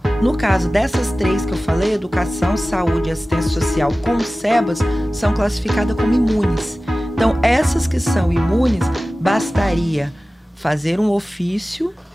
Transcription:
<<
  \new Staff \with { instrumentName = "Synth pluck" } { \time 4/4 \key gis \minor \tempo 4 = 101 <b dis' gis'>8. <b dis' gis'>16 r8 <b dis' gis'>16 r16 <b dis' gis'>8. <b dis' gis'>16 r8 <b dis' gis'>16 r16 | <dis' e' gis'>8. <dis' e' gis'>16 r8 <dis' e' gis'>16 r16 <dis' e' gis'>8. <dis' e' gis'>16 r8 <dis' e' gis'>16 r16 | <b dis' gis'>8. <b dis' gis'>16 r8 <b dis' gis'>16 r16 <b dis' gis'>8. <b dis' gis'>16 r8 <b dis' gis'>16 r16 | <b cis' e'>8. <b cis' e'>16 r8 <b cis' e'>16 r16 <b cis' e'>8. <b cis' e'>16 r8 <b cis' e'>16 r16 |
<gis b dis'>8 r2. r8 | }
  \new Staff \with { instrumentName = "Sub bass" } { \clef bass \time 4/4 \key gis \minor gis,,8. ais,,8. b,,8 gis,,8. gis,,16 r4 | e,,8. fis,,8. gis,,8 e,,8. e,,16 r4 | gis,,8. ais,,8. b,,8 gis,,8. gis,,16 r4 | cis,8. dis,8. e,8 cis,8. cis,16 r4 |
gis,,8 r2. r8 | }
  \new DrumStaff \with { instrumentName = "Drums" } \drummode { \time 4/4 bd8. bd16 r8 <ss sn>8 r8 sn16 <bd ss>16 <ss sn>8 bd8 | bd8. bd16 r8. bd16 bd8 <bd sn>16 ss16 <ss sn>4 | bd8. bd16 r8 <ss sn>8 r8 sn16 <bd ss>16 <ss sn>8 bd8 | bd8. bd16 r8. bd16 r8 sn16 ss16 <ss sn>8. sn16 |
<cymc bd>4 r4 r4 r4 | }
>>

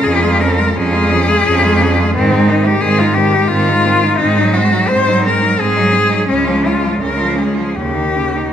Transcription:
<<
  \new Staff \with { instrumentName = "Cello" } { \time 3/4 \key aes \major \tempo 4 = 86 aes'8 bes'8 aes'2 | c'8 ees'16 g'16 aes'16 f'16 g'8 f'4 | ees'8 ges'8 c''8 bes'8 aes'4 | des'8 f'8 bes'8 aes'8 g'4 | }
  \new Staff \with { instrumentName = "Cello" } { \time 3/4 \key aes \major des'16 f'16 des'16 f'16 des'16 f'16 des'16 f'16 des'16 f'16 des'16 f'16 | c'16 ees'16 c'16 ees'16 c'16 ees'16 c'16 ees'16 c'16 ees'16 c'16 ees'16 | c'16 ees'16 c'16 ees'16 c'16 ees'16 c'16 ees'16 c'16 ees'16 c'16 ees'16 | des'16 f'16 des'16 f'16 des'16 f'16 des'16 f'16 des'16 ees'16 des'16 ees'16 | }
  \new Staff \with { instrumentName = "Cello" } { \clef bass \time 3/4 \key aes \major f16 aes16 f16 aes16 f16 aes16 f16 aes16 f16 aes16 f16 aes16 | ees16 aes16 ees16 aes16 ees16 aes16 ees16 aes16 ees16 aes16 ees16 aes16 | aes16 ges16 aes16 ges16 aes16 ges16 aes16 ges16 aes16 ges16 aes16 ges16 | aes16 f16 aes16 f16 aes16 f16 aes16 f16 des16 ees16 des16 ees16 | }
  \new Staff \with { instrumentName = "Cello" } { \clef bass \time 3/4 \key aes \major f,4 f,4 f,4 | aes,4 aes,4 aes,4 | aes,4 aes,4 aes,4 | des,4 des,4 ees,4 | }
>>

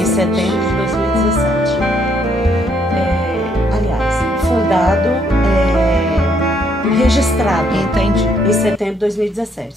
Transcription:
<<
  \new Staff \with { instrumentName = "Flute section" } { \time 4/4 \key f \major \tempo 4 = 137 a'4 c''4 e''4 d''4 | c''4 bes'4 c''8 c''4 a'8~ | a'8 r8 c''4 e''4 d''4 | cis''4 e''4 cis''8 cis''4 a'8~ |
a'4 c''4 e''4 d''4 | }
  \new Staff \with { instrumentName = "Tine electric piano" } { \time 4/4 \key f \major <e' g' a' c''>2.~ <e' g' a' c''>8 <e' g' a' d''>8 | <f' aes' c'' d''>1 | <g' a' c'' e''>1 | <g' a' cis'' e''>1 |
<f' a' c'' e''>2~ <f' a' c'' e''>8 <f' a' c'' e''>4. | }
  \new Staff \with { instrumentName = "Tenor saxophone" } { \time 4/4 \key f \major a4 c'4 e'4 d'4 | c'4 bes4 c'8 c'4 a8~ | a8 r8 c'4 e'4 d'4 | cis'4 e'4 cis'8 cis'4 a8~ |
a4 c'4 e'4 d'4 | }
  \new Staff \with { instrumentName = "Nylon-string guitar" } { \time 4/4 \key f \major << { <a e' g'>4 <a e' g'>4. <a e' g'>4. | <aes c' d'>4 <aes c' d'>4 r8 <aes c' d'>4. | <g c' e'>4 r8 <g c' e'>4 <g c' e'>4. | <g cis' e'>4. <g cis' e'>4 <g cis' e'>4 <a c' f'>8~ |
<a c' f'>4 <a c' f'>4 r8 <a c' f'>4. | } \\ { f2 c2 | bes,2 f2 | a,2 e2 | a,2 e2 |
d2 a,2 | } >> }
  \new Staff \with { instrumentName = "Upright bass" } { \clef bass \time 4/4 \key f \major f,4. c,8 c,4 c,4 | bes,,4. f,8 f,4 e,4 | a,,4. e,8 e,4 e,4 | a,,4. e,8 e,4 e,4 |
d,4. a,,8 a,,4 a,,4 | }
>>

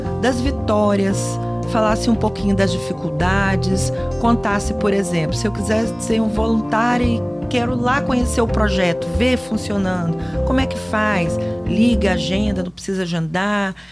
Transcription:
<<
  \new Staff \with { instrumentName = "Steel-string acoustic guitar" } { \time 4/4 \key f \major \tempo 4 = 113 << { g'8 c'4. <f bes d' f'>8 d'8 bes8 d'8 | g'8 c'4. g'8 g'8 d'8 f'16 g'16 | g'8 c'8 a8 c'8 f'8 c'16 d'16 bes8 d'8 | f'8 d'8 a2 f'8 a8 |
<e c' g'>8 e'8 c'2 g'8 c'8 | a'8 c'8 a2. | } \\ { f,4 g,8 a,8 bes,4 f4 | f,4 c8 d8 e4 c'4 | f,4 f4 bes,4 f4 | d4 f4 a,4 f4 |
c4 e4 g,4 e4 | f,4 f4 c4. f,8 | } >> }
  \new Staff \with { instrumentName = "Upright bass" } { \clef bass \time 4/4 \key f \major f,,16 r16 f,,16 d,8 r8. bes,,4. bes,,8 | f,,16 r16 f,,16 a,,8 r8. e,,8 e,,8 e,,16 r16 e,,8 | f,,16 r16 f,,16 d,8 r8. bes,,8 f,8 e,8 d,8 | d,8 r8. g,8 r16 f,8 c,8 r16 a,,16 d,8 |
c,8 r8. e,8 r16 e,8 a,,8 r16 g,16 c,8 | f,8 r8. a,8 r16 a,8 d,8 r16 c,16 ges,8 | }
>>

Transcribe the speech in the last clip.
das vitórias, falasse um pouquinho das dificuldades, contasse, por exemplo, se eu quiser ser um voluntário e quero lá conhecer o projeto, ver funcionando, como é que faz? Liga a agenda, não precisa agendar,